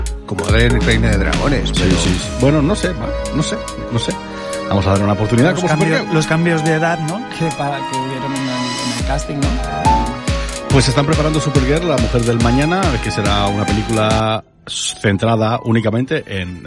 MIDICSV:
0, 0, Header, 1, 10, 480
1, 0, Start_track
1, 0, Key_signature, 5, "minor"
1, 0, Tempo, 425532
1, 550, Time_signature, 4, 2, 24, 8
1, 16019, End_track
2, 0, Start_track
2, 0, Title_t, "Violin section"
2, 0, Program_c, 0, 48
2, 2470, Note_on_c, 0, 75, 92
2, 2892, Note_off_c, 0, 75, 0
2, 2950, Note_on_c, 0, 75, 86
2, 3372, Note_off_c, 0, 75, 0
2, 3430, Note_on_c, 0, 73, 94
2, 4298, Note_off_c, 0, 73, 0
2, 4391, Note_on_c, 0, 70, 85
2, 4813, Note_off_c, 0, 70, 0
2, 4871, Note_on_c, 0, 73, 92
2, 5499, Note_off_c, 0, 73, 0
2, 5591, Note_on_c, 0, 75, 90
2, 6219, Note_off_c, 0, 75, 0
2, 6311, Note_on_c, 0, 80, 95
2, 6733, Note_off_c, 0, 80, 0
2, 6791, Note_on_c, 0, 80, 85
2, 7213, Note_off_c, 0, 80, 0
2, 7271, Note_on_c, 0, 79, 94
2, 8139, Note_off_c, 0, 79, 0
2, 8231, Note_on_c, 0, 80, 88
2, 8652, Note_off_c, 0, 80, 0
2, 8711, Note_on_c, 0, 82, 96
2, 9339, Note_off_c, 0, 82, 0
2, 9431, Note_on_c, 0, 83, 95
2, 10059, Note_off_c, 0, 83, 0
2, 10151, Note_on_c, 0, 75, 96
2, 10572, Note_off_c, 0, 75, 0
2, 10630, Note_on_c, 0, 75, 90
2, 11052, Note_off_c, 0, 75, 0
2, 11111, Note_on_c, 0, 73, 95
2, 11979, Note_off_c, 0, 73, 0
2, 12071, Note_on_c, 0, 70, 90
2, 12492, Note_off_c, 0, 70, 0
2, 12551, Note_on_c, 0, 73, 96
2, 13179, Note_off_c, 0, 73, 0
2, 13271, Note_on_c, 0, 75, 97
2, 13899, Note_off_c, 0, 75, 0
2, 13991, Note_on_c, 0, 80, 101
2, 14412, Note_off_c, 0, 80, 0
2, 14472, Note_on_c, 0, 80, 91
2, 14893, Note_off_c, 0, 80, 0
2, 14951, Note_on_c, 0, 79, 105
2, 15819, Note_off_c, 0, 79, 0
2, 15911, Note_on_c, 0, 80, 88
2, 16019, Note_off_c, 0, 80, 0
2, 16019, End_track
3, 0, Start_track
3, 0, Title_t, "Supersaw synth"
3, 0, Program_c, 1, 81
3, 0, Note_on_c, 1, 56, 84
3, 0, Note_on_c, 1, 61, 77
3, 0, Note_on_c, 1, 68, 95
3, 2426, Note_off_c, 1, 56, 0
3, 2426, Note_off_c, 1, 61, 0
3, 2451, Note_off_c, 1, 68, 0
3, 2471, Note_on_c, 1, 56, 81
3, 2471, Note_on_c, 1, 63, 75
3, 2471, Note_on_c, 1, 71, 89
3, 4372, Note_off_c, 1, 56, 0
3, 4372, Note_off_c, 1, 63, 0
3, 4372, Note_off_c, 1, 71, 0
3, 4390, Note_on_c, 1, 55, 79
3, 4391, Note_on_c, 1, 63, 74
3, 4391, Note_on_c, 1, 70, 89
3, 6291, Note_off_c, 1, 55, 0
3, 6292, Note_off_c, 1, 70, 0
3, 6310, Note_on_c, 1, 71, 90
3, 6311, Note_on_c, 1, 56, 79
3, 8192, Note_off_c, 1, 63, 0
3, 8211, Note_off_c, 1, 71, 0
3, 8212, Note_off_c, 1, 56, 0
3, 8231, Note_on_c, 1, 61, 81
3, 8231, Note_on_c, 1, 64, 75
3, 8231, Note_on_c, 1, 75, 89
3, 10132, Note_off_c, 1, 61, 0
3, 10132, Note_off_c, 1, 64, 0
3, 10132, Note_off_c, 1, 75, 0
3, 10151, Note_on_c, 1, 59, 82
3, 10151, Note_on_c, 1, 68, 75
3, 10151, Note_on_c, 1, 75, 92
3, 12051, Note_off_c, 1, 59, 0
3, 12052, Note_off_c, 1, 68, 0
3, 12071, Note_on_c, 1, 58, 83
3, 12072, Note_on_c, 1, 67, 77
3, 13972, Note_off_c, 1, 58, 0
3, 13972, Note_off_c, 1, 67, 0
3, 13991, Note_on_c, 1, 59, 84
3, 13991, Note_on_c, 1, 68, 78
3, 15866, Note_off_c, 1, 75, 0
3, 15892, Note_off_c, 1, 59, 0
3, 15892, Note_off_c, 1, 68, 0
3, 15911, Note_on_c, 1, 61, 87
3, 15911, Note_on_c, 1, 64, 76
3, 15911, Note_on_c, 1, 75, 91
3, 16019, Note_off_c, 1, 61, 0
3, 16019, Note_off_c, 1, 64, 0
3, 16019, Note_off_c, 1, 75, 0
3, 16019, End_track
4, 0, Start_track
4, 0, Title_t, "Brass ensemble"
4, 0, Program_c, 2, 61
4, 790, Note_on_c, 2, 56, 89
4, 790, Note_on_c, 2, 63, 79
4, 790, Note_on_c, 2, 68, 95
4, 916, Note_off_c, 2, 56, 0
4, 916, Note_off_c, 2, 63, 0
4, 916, Note_off_c, 2, 68, 0
4, 16019, End_track
5, 0, Start_track
5, 0, Title_t, "Wobble bass"
5, 0, Program_c, 3, 39
5, 791, Note_on_c, 3, 34, 98
5, 1492, Note_off_c, 3, 34, 0
5, 1750, Note_on_c, 3, 32, 98
5, 1972, Note_off_c, 3, 32, 0
5, 1991, Note_on_c, 3, 32, 94
5, 2452, Note_off_c, 3, 32, 0
5, 16019, End_track
6, 0, Start_track
6, 0, Title_t, "Wobble bass"
6, 0, Program_c, 4, 39
6, 1511, Note_on_c, 4, 27, 97
6, 1732, Note_off_c, 4, 27, 0
6, 16019, End_track
7, 0, Start_track
7, 0, Title_t, "Impact"
7, 0, Program_c, 5, 103
7, 2471, Note_on_c, 5, 60, 61
7, 4391, Note_off_c, 5, 60, 0
7, 16019, End_track
8, 0, Start_track
8, 0, Title_t, "Reverse cymbal"
8, 0, Program_c, 6, 119
8, 9191, Note_on_c, 6, 60, 71
8, 10151, Note_off_c, 6, 60, 0
8, 16019, End_track
9, 0, Start_track
9, 0, Title_t, "Riser"
9, 0, Program_c, 7, 103
9, 10151, Note_on_c, 7, 60, 70
9, 16019, Note_off_c, 7, 60, 0
9, 16019, End_track
10, 0, Start_track
10, 0, Title_t, "Drums"
10, 71, Note_on_c, 9, 42, 89
10, 184, Note_off_c, 9, 42, 0
10, 435, Note_on_c, 9, 37, 83
10, 435, Note_on_c, 9, 42, 51
10, 493, Note_off_c, 9, 42, 0
10, 493, Note_on_c, 9, 42, 64
10, 548, Note_off_c, 9, 37, 0
10, 551, Note_off_c, 9, 42, 0
10, 551, Note_on_c, 9, 36, 121
10, 551, Note_on_c, 9, 42, 80
10, 663, Note_off_c, 9, 36, 0
10, 663, Note_off_c, 9, 42, 0
10, 676, Note_on_c, 9, 42, 58
10, 788, Note_off_c, 9, 42, 0
10, 790, Note_on_c, 9, 37, 81
10, 790, Note_on_c, 9, 42, 57
10, 903, Note_off_c, 9, 37, 0
10, 903, Note_off_c, 9, 42, 0
10, 915, Note_on_c, 9, 38, 38
10, 1028, Note_off_c, 9, 38, 0
10, 1030, Note_on_c, 9, 42, 87
10, 1143, Note_off_c, 9, 42, 0
10, 1270, Note_on_c, 9, 42, 55
10, 1383, Note_off_c, 9, 42, 0
10, 1510, Note_on_c, 9, 38, 120
10, 1510, Note_on_c, 9, 39, 94
10, 1510, Note_on_c, 9, 42, 87
10, 1623, Note_off_c, 9, 38, 0
10, 1623, Note_off_c, 9, 39, 0
10, 1623, Note_off_c, 9, 42, 0
10, 1990, Note_on_c, 9, 38, 72
10, 1990, Note_on_c, 9, 42, 86
10, 2103, Note_off_c, 9, 38, 0
10, 2103, Note_off_c, 9, 42, 0
10, 2151, Note_on_c, 9, 38, 81
10, 2263, Note_off_c, 9, 38, 0
10, 2311, Note_on_c, 9, 38, 98
10, 2355, Note_on_c, 9, 42, 52
10, 2413, Note_off_c, 9, 42, 0
10, 2413, Note_on_c, 9, 42, 70
10, 2423, Note_off_c, 9, 38, 0
10, 2470, Note_on_c, 9, 49, 75
10, 2526, Note_off_c, 9, 42, 0
10, 2583, Note_off_c, 9, 49, 0
10, 2710, Note_on_c, 9, 42, 73
10, 2823, Note_off_c, 9, 42, 0
10, 3191, Note_on_c, 9, 42, 73
10, 3303, Note_off_c, 9, 42, 0
10, 3671, Note_on_c, 9, 42, 73
10, 3784, Note_off_c, 9, 42, 0
10, 4151, Note_on_c, 9, 42, 76
10, 4264, Note_off_c, 9, 42, 0
10, 4630, Note_on_c, 9, 42, 72
10, 4743, Note_off_c, 9, 42, 0
10, 5111, Note_on_c, 9, 42, 70
10, 5224, Note_off_c, 9, 42, 0
10, 5591, Note_on_c, 9, 42, 75
10, 5703, Note_off_c, 9, 42, 0
10, 6071, Note_on_c, 9, 42, 74
10, 6183, Note_off_c, 9, 42, 0
10, 6551, Note_on_c, 9, 42, 70
10, 6663, Note_off_c, 9, 42, 0
10, 7030, Note_on_c, 9, 42, 68
10, 7143, Note_off_c, 9, 42, 0
10, 7511, Note_on_c, 9, 42, 73
10, 7623, Note_off_c, 9, 42, 0
10, 7990, Note_on_c, 9, 42, 72
10, 8103, Note_off_c, 9, 42, 0
10, 8470, Note_on_c, 9, 42, 67
10, 8583, Note_off_c, 9, 42, 0
10, 8950, Note_on_c, 9, 42, 70
10, 9063, Note_off_c, 9, 42, 0
10, 9431, Note_on_c, 9, 42, 69
10, 9544, Note_off_c, 9, 42, 0
10, 9911, Note_on_c, 9, 42, 72
10, 10023, Note_off_c, 9, 42, 0
10, 10151, Note_on_c, 9, 36, 91
10, 10151, Note_on_c, 9, 38, 46
10, 10151, Note_on_c, 9, 42, 78
10, 10264, Note_off_c, 9, 36, 0
10, 10264, Note_off_c, 9, 38, 0
10, 10264, Note_off_c, 9, 42, 0
10, 10391, Note_on_c, 9, 42, 52
10, 10503, Note_off_c, 9, 42, 0
10, 10630, Note_on_c, 9, 38, 47
10, 10630, Note_on_c, 9, 42, 80
10, 10631, Note_on_c, 9, 36, 91
10, 10743, Note_off_c, 9, 38, 0
10, 10743, Note_off_c, 9, 42, 0
10, 10744, Note_off_c, 9, 36, 0
10, 10870, Note_on_c, 9, 42, 50
10, 10983, Note_off_c, 9, 42, 0
10, 11111, Note_on_c, 9, 36, 97
10, 11111, Note_on_c, 9, 38, 51
10, 11111, Note_on_c, 9, 42, 77
10, 11223, Note_off_c, 9, 38, 0
10, 11223, Note_off_c, 9, 42, 0
10, 11224, Note_off_c, 9, 36, 0
10, 11351, Note_on_c, 9, 42, 53
10, 11464, Note_off_c, 9, 42, 0
10, 11591, Note_on_c, 9, 36, 94
10, 11591, Note_on_c, 9, 38, 50
10, 11591, Note_on_c, 9, 42, 82
10, 11703, Note_off_c, 9, 38, 0
10, 11703, Note_off_c, 9, 42, 0
10, 11704, Note_off_c, 9, 36, 0
10, 11831, Note_on_c, 9, 42, 51
10, 11873, Note_off_c, 9, 42, 0
10, 11873, Note_on_c, 9, 42, 63
10, 11911, Note_off_c, 9, 42, 0
10, 11911, Note_on_c, 9, 42, 82
10, 12024, Note_off_c, 9, 42, 0
10, 12071, Note_on_c, 9, 36, 98
10, 12071, Note_on_c, 9, 38, 49
10, 12071, Note_on_c, 9, 42, 76
10, 12184, Note_off_c, 9, 36, 0
10, 12184, Note_off_c, 9, 38, 0
10, 12184, Note_off_c, 9, 42, 0
10, 12311, Note_on_c, 9, 42, 52
10, 12424, Note_off_c, 9, 42, 0
10, 12551, Note_on_c, 9, 36, 91
10, 12551, Note_on_c, 9, 38, 54
10, 12551, Note_on_c, 9, 42, 75
10, 12663, Note_off_c, 9, 38, 0
10, 12663, Note_off_c, 9, 42, 0
10, 12664, Note_off_c, 9, 36, 0
10, 12791, Note_on_c, 9, 42, 53
10, 12904, Note_off_c, 9, 42, 0
10, 13031, Note_on_c, 9, 36, 96
10, 13031, Note_on_c, 9, 38, 56
10, 13031, Note_on_c, 9, 42, 80
10, 13144, Note_off_c, 9, 36, 0
10, 13144, Note_off_c, 9, 38, 0
10, 13144, Note_off_c, 9, 42, 0
10, 13271, Note_on_c, 9, 42, 51
10, 13384, Note_off_c, 9, 42, 0
10, 13511, Note_on_c, 9, 36, 97
10, 13511, Note_on_c, 9, 38, 57
10, 13511, Note_on_c, 9, 42, 79
10, 13624, Note_off_c, 9, 36, 0
10, 13624, Note_off_c, 9, 38, 0
10, 13624, Note_off_c, 9, 42, 0
10, 13751, Note_on_c, 9, 42, 48
10, 13793, Note_off_c, 9, 42, 0
10, 13793, Note_on_c, 9, 42, 65
10, 13831, Note_off_c, 9, 42, 0
10, 13831, Note_on_c, 9, 42, 77
10, 13944, Note_off_c, 9, 42, 0
10, 13991, Note_on_c, 9, 36, 94
10, 13991, Note_on_c, 9, 38, 57
10, 13991, Note_on_c, 9, 42, 72
10, 14104, Note_off_c, 9, 36, 0
10, 14104, Note_off_c, 9, 38, 0
10, 14104, Note_off_c, 9, 42, 0
10, 14231, Note_on_c, 9, 42, 48
10, 14344, Note_off_c, 9, 42, 0
10, 14471, Note_on_c, 9, 36, 92
10, 14471, Note_on_c, 9, 38, 59
10, 14471, Note_on_c, 9, 42, 75
10, 14584, Note_off_c, 9, 36, 0
10, 14584, Note_off_c, 9, 38, 0
10, 14584, Note_off_c, 9, 42, 0
10, 14711, Note_on_c, 9, 42, 49
10, 14824, Note_off_c, 9, 42, 0
10, 14951, Note_on_c, 9, 36, 100
10, 14951, Note_on_c, 9, 38, 62
10, 14951, Note_on_c, 9, 42, 76
10, 15064, Note_off_c, 9, 36, 0
10, 15064, Note_off_c, 9, 38, 0
10, 15064, Note_off_c, 9, 42, 0
10, 15191, Note_on_c, 9, 42, 50
10, 15304, Note_off_c, 9, 42, 0
10, 15431, Note_on_c, 9, 36, 94
10, 15431, Note_on_c, 9, 38, 63
10, 15431, Note_on_c, 9, 42, 75
10, 15543, Note_off_c, 9, 38, 0
10, 15543, Note_off_c, 9, 42, 0
10, 15544, Note_off_c, 9, 36, 0
10, 15671, Note_on_c, 9, 42, 46
10, 15713, Note_off_c, 9, 42, 0
10, 15713, Note_on_c, 9, 42, 61
10, 15751, Note_off_c, 9, 42, 0
10, 15751, Note_on_c, 9, 42, 76
10, 15864, Note_off_c, 9, 42, 0
10, 15911, Note_on_c, 9, 36, 100
10, 15911, Note_on_c, 9, 38, 65
10, 15911, Note_on_c, 9, 42, 72
10, 16019, Note_off_c, 9, 36, 0
10, 16019, Note_off_c, 9, 38, 0
10, 16019, Note_off_c, 9, 42, 0
10, 16019, End_track
0, 0, End_of_file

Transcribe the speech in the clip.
como de Reina de Dragones, Sí, pero sí, sí. Bueno, no sé, bueno, no sé, no sé. Vamos a darle una oportunidad Los como cambios, Supergirl. los cambios de edad, ¿no? Que, pa- que hubieron en el, en el casting, ¿no? Pues están preparando Supergirl, la mujer del mañana, que será una película centrada únicamente en,